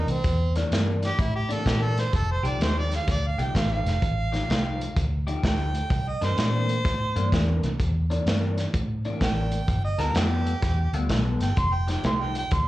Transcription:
Already playing: clean electric guitar C3 E3 A#3 D4
0.07 fingered electric bass C2, harmonica C4, closed hi-hat
0.24 fingered electric bass E2, kick, closed hi-hat
0.55 clean electric guitar C3 E3 A#3 D4, snare, closed hi-hat
0.71 fingered electric bass G2, clean electric guitar C3 E3 A#3 D4, snare, closed hi-hat
1.02 harmonica G4, snare, closed hi-hat
1.19 fingered electric bass A2, harmonica E4, kick, closed hi-hat
1.35 harmonica G4
1.49 clean electric guitar C3 E3 A#3 D4, harmonica A4, closed hi-hat
1.65 fingered electric bass A#2, clean electric guitar C3 E3 A#3 D4, harmonica G4, kick, snare, closed hi-hat
1.83 harmonica A4
1.97 harmonica C5, snare, closed hi-hat
2.13 fingered electric bass F1, harmonica A4, kick, closed hi-hat
2.32 harmonica C5
2.43 fingered electric bass C2, clean electric guitar F3 A3 D#4 G4, harmonica D5, closed hi-hat
2.59 fingered electric bass D#2, clean electric guitar F3 A3 D#4 G4, snare, closed hi-hat
2.63 harmonica C5
2.79 harmonica D5
2.92 harmonica F5, snare, closed hi-hat
3.08 fingered electric bass D2, harmonica D5, kick, snare, closed hi-hat
3.27 harmonica F5
3.38 fingered electric bass C2, clean electric guitar F3 A3 D#4 G4, closed hi-hat
3.42 harmonica G5
3.54 fingered electric bass A1, clean electric guitar F3 A3 D#4 G4, harmonica F5, kick, snare, closed hi-hat
3.73 harmonica F5
3.84 fingered electric bass F1, snare, closed hi-hat
4.02 fingered electric bass A1, kick, closed hi-hat
4.32 clean electric guitar F3 A3 D#4 G4, snare, closed hi-hat
4.48 fingered electric bass C2, clean electric guitar F3 A3 D#4 G4, snare, closed hi-hat
4.81 closed hi-hat
4.96 fingered electric bass D2, kick, closed hi-hat
5.27 clean electric guitar F3 A3 D#4 G4, closed hi-hat
5.43 fingered electric bass D2, clean electric guitar F3 A3 D#4 G4, harmonica G5, kick, snare, closed hi-hat
5.75 closed hi-hat
5.90 fingered electric bass C2, kick, closed hi-hat
6.08 harmonica D#5
6.21 fingered electric bass G2, clean electric guitar C3 E3 A#3 D4, harmonica C5, snare, closed hi-hat
6.37 fingered electric bass A#2, clean electric guitar C3 E3 A#3 D4, harmonica C5, snare, closed hi-hat
6.69 closed hi-hat
6.84 fingered electric bass A2, kick, snare, closed hi-hat
7.16 fingered electric bass G2, clean electric guitar C3 E3 A#3 D4, closed hi-hat
7.32 fingered electric bass E2, clean electric guitar C3 E3 A#3 D4, kick, snare, closed hi-hat
7.63 fingered electric bass C2, snare, closed hi-hat
7.79 fingered electric bass E2, kick, closed hi-hat
8.10 clean electric guitar C3 E3 A#3 D4, closed hi-hat
8.26 fingered electric bass G2, clean electric guitar C3 E3 A#3 D4, snare, closed hi-hat
8.58 snare, closed hi-hat
8.73 fingered electric bass A2, kick, closed hi-hat
9.05 clean electric guitar C3 E3 A#3 D4, closed hi-hat
9.21 fingered electric bass A1, clean electric guitar C3 E3 A#3 D4, harmonica G5, kick, snare, closed hi-hat
9.52 closed hi-hat
9.68 fingered electric bass G1, kick, closed hi-hat
9.84 harmonica D#5
9.98 fingered electric bass D2, clean electric guitar G3 B3 F4 A4, harmonica A#4, snare, closed hi-hat
10.14 fingered electric bass F2, clean electric guitar G3 B3 F4 A4, harmonica G4, snare, closed hi-hat
10.47 closed hi-hat
10.62 fingered electric bass E2, kick, snare, closed hi-hat
10.93 fingered electric bass D2, clean electric guitar G3 B3 F4 A4, closed hi-hat
11.09 fingered electric bass B1, clean electric guitar G3 B3 F4 A4, kick, snare, closed hi-hat
11.40 fingered electric bass G1, harmonica G5, snare, closed hi-hat
11.57 fingered electric bass F1, harmonica C6, kick, closed hi-hat
11.74 harmonica G5
11.88 clean electric guitar F3 A3 D#4 G4, harmonica G5, snare, closed hi-hat
12.04 fingered electric bass C2, clean electric guitar F3 A3 D#4 G4, harmonica C6, snare, closed hi-hat
12.21 harmonica G5
12.35 harmonica G5, closed hi-hat
12.51 fingered electric bass D2, harmonica C6, kick, closed hi-hat

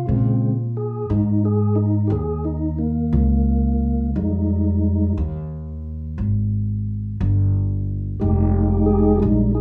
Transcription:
0.07 upright bass A#2, tonewheel organ C#3 G#3 C4
0.77 tonewheel organ G#4
1.10 upright bass G#2, tonewheel organ D#4
1.45 tonewheel organ G#4
1.76 tonewheel organ D#4
2.07 upright bass D#2, tonewheel organ G4
2.12 tonewheel organ G#4
2.45 tonewheel organ D#4
2.79 tonewheel organ A#3
3.13 upright bass C#2
4.16 upright bass F2, tonewheel organ G3 G#3 D#4
5.17 upright bass D#2
6.18 upright bass G#1
7.21 upright bass G1
8.20 upright bass F1, tonewheel organ G#3 D#4 G4
8.86 tonewheel organ G#4
9.20 upright bass A#1, tonewheel organ G3 G#3 D#4
9.55 tonewheel organ G#4

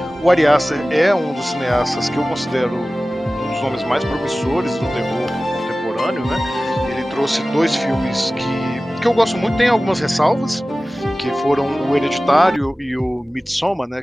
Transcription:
Already playing: cello section C2, double bass section C2, viola section F3 F4, violin section C4 C5 G5
0.15 cello section C2, double bass section C2, viola section G3 E4, violin section C4 C5
0.32 violin section F5
0.45 violin section E5
0.60 violin section D5
0.75 double bass section E1, cello section E2, violin section E5
0.90 violin section F5
1.04 violin section G5
1.34 double bass section F1, cello section F2, viola section F3 D4, violin section F4 A4 F5
1.64 violin section G5
1.93 viola section A3, violin section F4 A4 F5
2.23 violin section D5
2.51 viola section A3 C4, violin section A4 C5
2.82 violin section G4
3.09 double bass section A1, cello section A2, viola section C4, violin section F4 C5
3.39 viola section D4, violin section F5
3.67 double bass section G1, cello section G2, viola section G3 E4, violin section G4 A#4 E5
3.96 violin section D5
4.24 double bass section E1, cello section E2, violin section G4 E5
4.53 violin section E5
4.82 double bass section F1, cello section F2, viola section A3 D4, violin section A4 C5 F5
5.10 violin section G5
5.40 viola section F3 C4, violin section A4 C5 A5
5.98 double bass section E1, cello section E2, viola section G3 C4, violin section G4 C5 C6
6.26 violin section A#5
6.55 violin section A5
6.84 violin section G5
7.12 cello section D2, double bass section D2, viola section A#3 D4, violin section F4 A#4 E5
7.41 violin section F5
7.70 cello section C2, double bass section C2, viola section G3 C4, violin section E4 A#4 G5
8.00 violin section E5
8.30 double bass section F1, cello section F2, viola section A3 C4, violin section F4 A4 E5
8.89 viola section A3 C4, violin section F4 F5
9.20 violin section G4
9.49 violin section F4
9.80 violin section D4
10.09 violin section C4
10.68 double bass section D2, viola section D3, violin section D4
10.98 double bass section G2, viola section G3, violin section G4
11.27 double bass section F2, viola section F3, violin section F4
11.55 double bass section G2, viola section G3, violin section G4
11.70 double bass section D#2, viola section D#3, violin section D#4
11.84 double bass section F2, viola section F3, cello section D4, violin section F4
12.28 double bass section G2, viola section G3, violin section G4
12.43 double bass section A2, cello section F3, viola section A3, violin section A4

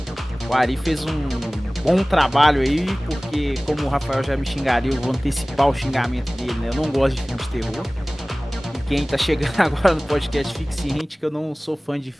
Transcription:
0.07 analog synth bass A#1, acid bass B2, closed hi-hat, ride
0.18 kick, snare, clap, closed hi-hat, open hi-hat
0.29 analog synth bass A#1, acid bass A#2, ride
0.40 analog synth bass A#2, acid bass A#2, open hi-hat, ride
0.52 acid bass A#2, analog synth bass A#2, closed hi-hat, ride
0.63 acid bass A#2, kick, closed hi-hat, ride
0.74 analog synth bass A#1, acid bass G#2
0.85 analog synth bass A#1, acid bass F3, open hi-hat, ride
0.97 analog synth bass A#1, clap, closed hi-hat
1.08 acid bass A#2, kick, snare, clap, closed hi-hat, ride
1.19 analog synth bass A#1, acid bass A#2
1.30 analog synth bass A#1, acid bass A#3, open hi-hat, ride
1.42 analog synth bass A#2, acid bass F3, closed hi-hat
1.53 acid bass A#2, kick, closed hi-hat, ride
1.65 analog synth bass A#1, acid bass G#2
1.75 analog synth bass A#1, acid bass F3, open hi-hat, ride
1.87 analog synth bass A#1, acid bass B2, snare, closed hi-hat
1.98 kick, snare, clap, closed hi-hat, ride
2.10 analog synth bass A#1, acid bass A#2
2.21 analog synth bass A#2, acid bass A#2, open hi-hat, ride
2.32 analog synth bass A#2, acid bass A#2, snare, closed hi-hat
2.43 acid bass A#2, kick, closed hi-hat, ride
2.55 analog synth bass A#1, acid bass G#2, snare
2.66 analog synth bass A#1, acid bass F3, open hi-hat, ride
2.77 analog synth bass A#1, closed hi-hat, ride
2.88 acid bass A#2, kick, snare, clap, closed hi-hat, ride
3.00 analog synth bass A#1, acid bass A#2
3.11 analog synth bass A#1, acid bass A#3, open hi-hat, ride
3.23 analog synth bass A#2, acid bass F3, closed hi-hat
3.33 acid bass A#2, kick, closed hi-hat, ride
3.45 analog synth bass A#1, acid bass G#2
3.56 analog synth bass A#1, acid bass F3, open hi-hat, ride
3.68 analog synth bass A#1, acid bass B2, closed hi-hat, ride
3.79 kick, snare, clap, closed hi-hat, open hi-hat
3.90 analog synth bass A#1, acid bass A#2, ride
4.01 analog synth bass A#2, acid bass A#2, open hi-hat, ride
4.13 analog synth bass A#2, acid bass A#2, closed hi-hat, ride
4.24 acid bass A#2, kick, closed hi-hat, ride
4.35 analog synth bass A#1, acid bass G#2
4.46 analog synth bass A#1, acid bass F3, open hi-hat, ride
4.58 analog synth bass A#1, clap, closed hi-hat
4.69 acid bass A#2, kick, snare, clap, closed hi-hat, ride
4.80 analog synth bass A#1, acid bass A#2
4.91 analog synth bass A#1, acid bass A#3, open hi-hat, ride
5.03 analog synth bass A#2, acid bass F3, closed hi-hat
5.14 acid bass A#2, kick, closed hi-hat, ride
5.26 analog synth bass A#1, acid bass G#2
5.36 analog synth bass A#1, acid bass F3, open hi-hat, ride
5.48 analog synth bass A#1, acid bass B2, snare, closed hi-hat
5.59 kick, clap, closed hi-hat, ride
5.71 analog synth bass A#1, acid bass A#2
5.82 analog synth bass A#2, acid bass A#2, open hi-hat, ride
5.93 analog synth bass A#2, acid bass A#2, snare, closed hi-hat
6.04 acid bass A#2, kick, closed hi-hat, ride
6.16 analog synth bass A#1, acid bass G#2, snare
6.27 analog synth bass A#1, acid bass F3, open hi-hat, ride
6.38 analog synth bass A#1, closed hi-hat, ride
6.49 acid bass B2, kick, snare, clap, closed hi-hat, ride
6.61 analog synth bass A#1, acid bass A#2
6.72 analog synth bass A#1, acid bass A#3, open hi-hat, ride
6.83 analog synth bass A#2, acid bass F3, closed hi-hat
6.94 acid bass A#2, kick, closed hi-hat, ride
7.06 analog synth bass A#1, acid bass G#2
7.17 analog synth bass A#1, acid bass F3, open hi-hat, ride
7.29 analog synth bass A#1, acid bass B2, closed hi-hat, ride
7.40 kick, snare, clap, closed hi-hat, open hi-hat
7.51 analog synth bass A#1, acid bass A#2, ride
7.62 acid bass A#2, analog synth bass A#2, open hi-hat, ride
7.74 acid bass A#2, analog synth bass A#2, closed hi-hat, ride
7.85 acid bass A#2, kick, closed hi-hat, ride
7.96 analog synth bass A#1, acid bass G#2
8.07 analog synth bass A#1, acid bass F3, open hi-hat, ride
8.19 analog synth bass A#1, clap, closed hi-hat
8.30 acid bass B2, kick, snare, clap, closed hi-hat, ride
8.41 analog synth bass A#1, acid bass A#2
8.52 analog synth bass A#1, acid bass A#3, open hi-hat, ride
8.64 analog synth bass A#2, acid bass F3, closed hi-hat
8.75 acid bass A#2, kick, closed hi-hat, ride
8.86 analog synth bass A#1, acid bass G#2
8.97 analog synth bass A#1, acid bass F3, open hi-hat, ride
9.09 analog synth bass A#1, acid bass B2, snare, closed hi-hat
9.20 kick, snare, clap, closed hi-hat, ride
9.32 analog synth bass A#1, acid bass A#2
9.42 acid bass A#2, analog synth bass A#2, open hi-hat, ride
9.54 acid bass A#2, analog synth bass A#2, snare, closed hi-hat
9.65 acid bass A#2, kick, closed hi-hat, ride
9.77 analog synth bass A#1, acid bass G#2, snare
9.88 analog synth bass A#1, acid bass F3, open hi-hat, ride
9.99 analog synth bass A#1, closed hi-hat, ride
10.10 acid bass B2, kick, snare, clap, closed hi-hat, ride
10.22 analog synth bass A#1, acid bass A#2
10.33 analog synth bass A#1, acid bass A#3, open hi-hat, ride
10.44 analog synth bass A#2, acid bass F3, closed hi-hat
10.55 acid bass A#2, kick, closed hi-hat, ride
10.67 analog synth bass A#1, acid bass G#2
10.78 analog synth bass A#1, acid bass F3, open hi-hat, ride
10.89 analog synth bass A#1, acid bass B2, closed hi-hat, ride

